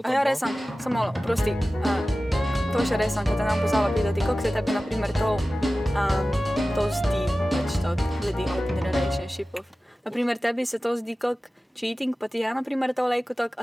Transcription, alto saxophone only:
1.86 2.11 G#4 medium
2.10 2.33 A#4 medium
2.33 2.99 C#5 medium
3.26 4.17 D5 medium
5.61 5.88 G#4 medium
5.86 6.11 A#4 medium
6.09 6.35 B4 medium
6.33 6.58 C#5 loud
6.56 6.94 D#5 loud
6.92 7.06 F5 loud
7.04 7.28 D5 medium
7.28 7.72 D5 medium
8.94 9.16 F5 medium

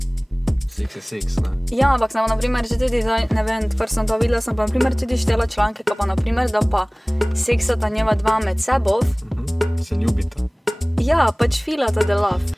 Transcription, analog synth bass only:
0.00 0.23 F1 medium
0.31 0.67 F1 medium
0.78 0.86 C2 medium
1.21 1.41 F1 medium
1.51 1.70 F1 medium
1.81 1.91 F1 loud
2.27 2.62 F1 medium
2.71 3.07 F1 medium
3.18 3.26 C2 medium
3.61 3.80 C2 medium
3.91 4.11 F1 medium
4.21 4.31 D2 loud
4.67 5.03 D2 medium
5.11 5.47 D2 medium
5.58 5.66 A1 medium
6.01 6.21 D2 medium
6.31 6.50 D2 medium
6.61 6.71 D2 medium
7.07 7.42 D2 medium
7.52 7.88 D2 medium
7.98 8.06 A1 medium
8.42 8.61 D2 medium
8.72 8.91 D2 medium
9.01 9.11 E2 loud
9.47 9.83 E2 medium
9.91 10.27 E2 medium
10.38 10.46 B1 loud
10.81 11.00 E2 medium
11.11 11.31 E2 medium
11.41 11.51 E2 medium
11.88 12.23 E2 medium
12.31 12.54 E2 medium

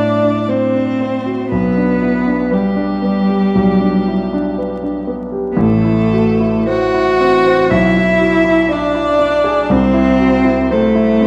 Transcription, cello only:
0.00 0.50 D4 medium
0.48 1.49 C4 medium
1.49 2.52 B3 medium
2.50 5.08 G3 medium
5.52 5.61 B3 medium
5.60 6.68 A3 medium
6.69 7.72 F#4 loud
7.70 8.73 E4 loud
8.72 9.72 D4 loud
9.71 10.73 C4 loud
10.71 11.26 A3 loud

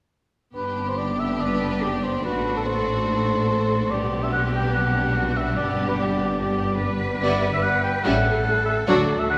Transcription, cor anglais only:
0.56 0.90 B4 soft
0.88 0.99 C5 soft
0.98 1.21 D5 medium
1.19 1.42 E5 medium
1.40 2.05 D5 soft
2.03 2.23 C5 soft
2.24 2.56 B4 soft
2.57 2.62 A4 soft
2.65 3.93 C5 medium
3.91 4.25 D5 medium
4.23 4.32 E5 soft
4.33 4.43 F#5 medium
4.55 4.74 G5 medium
4.75 5.38 F#5 medium
5.37 5.56 E5 medium
5.56 5.87 D5 medium
5.88 5.93 B4 medium
5.98 6.93 D5 medium
7.23 7.51 D5 medium
7.53 7.64 E5 medium
7.63 7.83 F#5 medium
7.83 8.05 G5 medium
8.04 8.65 F#5 medium
8.65 8.75 E5 medium
8.88 9.21 D5 medium
9.19 9.30 E5 medium
9.30 9.38 F#5 medium

